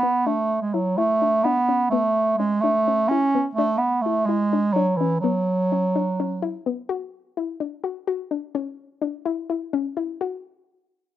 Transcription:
Already playing: B3
0.03 B3
0.26 A3 D4
0.61 G#3
0.74 F#3 E4
0.97 A3 E4
1.22 D4
1.44 B3 D4
1.69 C#4
1.90 A3 B3
2.38 G#3 C#4
2.61 A3 D4
2.88 C#4
3.08 C#4 E4
3.35 B3
3.55 A3 D4
3.78 B3
4.02 A3
4.06 E4
4.26 G#3 E4
4.53 D4
4.73 F#3 D4
4.96 E3
5.01 C#4
5.20 F#3 B3
5.72 C#4
5.95 D4
6.20 C#4
6.42 E4
6.66 B3
6.89 F#4
7.37 E4
7.60 D4
7.84 F#4
8.07 F#4
8.31 D4
8.55 C#4
9.02 D4
9.25 E4
9.50 E4
9.73 C#4
9.97 E4
10.21 F#4

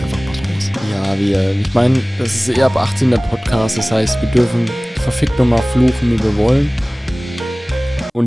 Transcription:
Already playing: C2 D#3 G3 C4
0.14 ride
0.43 G2, ride
0.74 C3, snare, ride
1.04 ride
1.33 G2, ride
1.65 G2, kick, ride
1.95 ride
2.25 ride
2.54 G2 A5, snare, ride
2.58 A#5
2.85 ride
3.16 F5, kick, ride
3.45 F2 F3 G#3 C4 D#5, kick, ride
3.76 F5, ride
4.05 C2 D#5, ride
4.36 F3 C5, snare, ride
4.67 A#4, ride
4.97 C2 C5, kick, ride
5.27 C2 A#4, kick, ride
5.57 G#4 C5, ride
5.88 ride
6.17 C2, snare, ride
6.48 ride
6.78 kick, snare, ride
7.07 F2 F3 G#3 C4, kick, ride
7.38 A#4, ride
7.68 C2 C5, ride
7.97 F3 D5, snare, ride
8.01 D#5

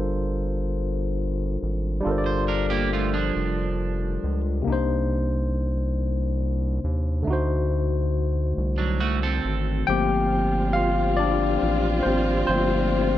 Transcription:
Already playing: G1 G3 D4 F4 A4 A#4 C5
1.63 G#1
2.00 G3 D4
2.05 G1 F4 A4
2.09 A#4 C5
2.18 D5
2.26 C5
2.48 D4 A#4
2.70 A#3 G4
2.93 A3 F4
3.14 F3 D4
3.36 F1
4.24 C#2
4.62 C3 A#3
4.67 C2 D4 D#4
4.72 C5
6.84 D#2
7.22 D3 A3
7.27 D2 D#4 F#4
7.33 C5
8.58 C2
8.78 F#3 D4
9.00 A3 F#4
9.23 C4 A4
9.45 G#1
9.87 G1 F3 G3 A3 A#3 C4 F4 G4 G5
10.73 F4 F5
11.17 D4 D5
11.63 A1
12.03 G#1 C4 C5
12.47 G1 F3 A3 A#3 C4 C5

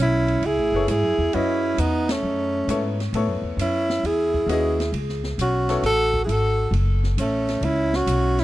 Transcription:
Already playing: B1
0.00 C#4 E4
0.28 ride
0.42 C#2 E4 G#4, ride
0.57 A1
0.72 F#1 B3 E4 A4 C#5
0.88 G#2 E4 G#4, hi-hat pedal, ride
1.02 F#2
1.18 E2
1.33 F#2 C#4 E4 F#4 B4 D#5, ride
1.78 E2 B3 D#4, hi-hat pedal, ride
2.09 A3 C#4, snare, ride
2.23 F#2
2.67 G#2 B3 E4 A4 C#5, hi-hat pedal, ride
3.00 snare, ride
3.13 A2 B3 E4 A4 C#5, ride
3.27 F#2
3.42 E2
3.57 F#2, hi-hat pedal, ride
3.61 C#4 E4
3.90 snare
4.03 E2 E4 G#4, ride
4.34 kick
4.46 D#2 C#4 E4 F#4 B4 D#5, hi-hat pedal, ride
4.52 G#4
4.80 snare, ride
4.92 C#2, ride
5.09 snare
5.24 snare
5.38 B1 C#4 F#4, hi-hat pedal, ride
5.68 B3 E4 A4 C#5, snare, ride
5.82 A1 F#4 A4, snare, ride
6.14 kick
6.24 G#1 E4 G#4
6.29 F#4 A4, hi-hat pedal, ride
6.71 F#1, ride
7.04 snare
7.17 A1 A3 C#4, hi-hat pedal, ride
7.48 snare, ride
7.61 C#2 C#4 E4, ride
7.93 C#4 F#4, snare
8.07 B1, hi-hat pedal, ride
8.38 C#4 E4, snare, ride

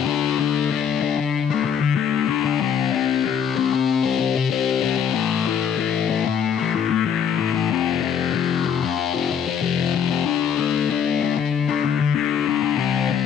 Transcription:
0.05 D3 A3 D4
0.38 D3 A3 D4
0.69 D3 A3 D4
1.01 D3 A3 D4
1.18 muted distorted electric guitar stroke
1.50 A3 D4
1.63 D3 A3 D4
1.81 muted distorted electric guitar stroke
1.96 D3 A3 D4
2.27 D3 A3 D4
2.44 A3 D4
2.60 C3 G3 C4
2.92 C3 G3 C4
3.25 C3 G3 C4
3.55 C3 G3 C4
3.73 muted distorted electric guitar stroke
4.03 G3 C4
4.18 C3 G3 C4
4.36 muted distorted electric guitar stroke
4.50 C3 G3 C4
4.81 C3 G3 C4
4.97 G3 C4
5.13 A2 E3 A3
5.47 A2 E3 A3
5.78 A2 E3 A3
6.09 A2 E3 A3
6.26 muted distorted electric guitar stroke
6.58 E3 A3
6.74 A2 E3 A3
6.89 muted distorted electric guitar stroke
7.05 A2 E3 A3
7.38 A2 E3 A3
7.53 E3 A3
7.71 F2 C3 F3
8.01 F2 C3 F3
8.33 F2 C3 F3
8.65 F2 C3 F3
8.83 muted distorted electric guitar stroke
9.14 C3 F3
9.30 F2 C3 F3
9.47 muted distorted electric guitar stroke
9.62 F2 C3 F3
9.95 F2 C3 F3
10.11 C3 F3
10.25 D3 A3 D4
10.58 D3 A3 D4
10.90 D3 A3 D4
11.22 D3 A3 D4
11.38 muted distorted electric guitar stroke
11.69 A3 D4
11.84 D3 A3 D4
12.00 muted distorted electric guitar stroke
12.15 D3 A3 D4
12.47 D3 A3 D4
12.62 A3 D4
12.77 C3 G3 C4
13.11 C3 G3 C4

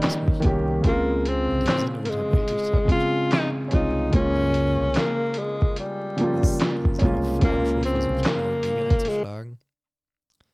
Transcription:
Already playing: D#3 G3 A#3 C#4 D#4
0.02 snare, clap, closed hi-hat
0.28 kick
0.40 D#3 A#3, closed hi-hat
0.44 C2 C#4 G4, kick
0.81 C#2 C#3 G#3, kick, closed hi-hat
0.85 A#3 C4 F4
1.25 C4, closed hi-hat
1.51 C2
1.66 C4, snare, clap, closed hi-hat
2.05 A#3, closed hi-hat
2.10 G#3
2.33 kick
2.48 closed hi-hat
2.73 kick
2.85 C#3 G#3, kick
2.89 C4 F4 G#4, closed hi-hat
3.31 D#4, snare, clap, closed hi-hat
3.68 G#3 C#4, closed hi-hat
3.72 C2 C4 D#4 F4, kick
4.10 C#2 C#3 G#3, kick, closed hi-hat
4.14 A#3 C#4 F4
4.54 closed hi-hat
4.80 C2
4.94 A#3, snare, clap, closed hi-hat
5.34 closed hi-hat
5.38 G#3
5.62 kick
5.76 G3, closed hi-hat
6.16 C#3 F3, closed hi-hat
6.21 A#3 F4
6.43 kick
6.60 snare, clap, closed hi-hat
6.85 kick
6.99 C2 G#3 C#4, kick, closed hi-hat
7.03 A#3 F4
7.39 C#2 C#3 G#3, kick, closed hi-hat
7.43 A#3 F4
7.83 C4, closed hi-hat
8.09 C2
8.23 A#3, snare, clap, closed hi-hat
8.63 closed hi-hat
8.90 kick, closed hi-hat
9.05 G#3, closed hi-hat

